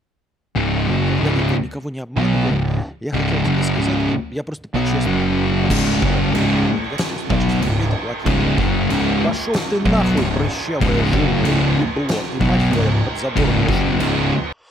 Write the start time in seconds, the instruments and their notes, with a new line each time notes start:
0.55 picked electric bass C#1, distorted electric guitar C#2 G#2 C#3
0.88 picked electric bass F#1, distorted electric guitar F#2 C#3 F#3
1.20 picked electric bass C#1, distorted electric guitar C#2 G#2 C#3
2.17 picked electric bass B1, distorted electric guitar B2 F#3 B3
2.49 picked electric bass C#1, distorted electric guitar C#2 G#2
3.13 picked electric bass C#1, distorted electric guitar C#2 G#2 C#3
3.45 picked electric bass F#1, distorted electric guitar F#2 C#3 F#3
3.77 picked electric bass C#1, distorted electric guitar C#2 G#2 C#3
4.74 picked electric bass B1, distorted electric guitar B2 F#3 B3
5.06 picked electric bass F#1, distorted electric guitar F#2 C#3 F#3
5.70 picked electric bass C#1, distorted electric guitar C#2 G#2 C#3, kick, crash
6.02 picked electric bass F#1, distorted electric guitar F#2 C#3 F#3, kick
6.34 picked electric bass C#1, distorted electric guitar C#2 G#2 C#3, crash
6.98 snare, crash
7.30 picked electric bass B1, distorted electric guitar B2 F#3 B3, kick
7.48 snare
7.62 picked electric bass C#1, distorted electric guitar C#2 G#2, crash
8.26 picked electric bass C#1, distorted electric guitar C#2 G#2 C#3, kick, crash
8.58 picked electric bass F#1, distorted electric guitar F#2 C#3 F#3, kick
8.90 picked electric bass C#1, distorted electric guitar C#2 G#2 C#3, crash
9.53 snare, crash
9.85 picked electric bass B1, distorted electric guitar B2 F#3 B3, kick
10.17 picked electric bass C#1, distorted electric guitar C#2 G#2, crash
10.80 picked electric bass C#1, distorted electric guitar C#2 G#2 C#3, kick, crash
11.12 picked electric bass F#1, distorted electric guitar F#2 C#3 F#3, kick
11.44 picked electric bass C#1, distorted electric guitar C#2 G#2 C#3, crash
12.09 snare, crash
12.40 picked electric bass B1, distorted electric guitar B2 F#3 B3, kick
12.59 snare
12.72 picked electric bass C#1, distorted electric guitar C#2 G#2, crash
13.35 picked electric bass C#1, distorted electric guitar C#2 G#2 C#3, kick, crash
13.67 picked electric bass F#1, distorted electric guitar F#2 C#3 F#3, kick
13.99 picked electric bass C#1, distorted electric guitar C#2 G#2 C#3, crash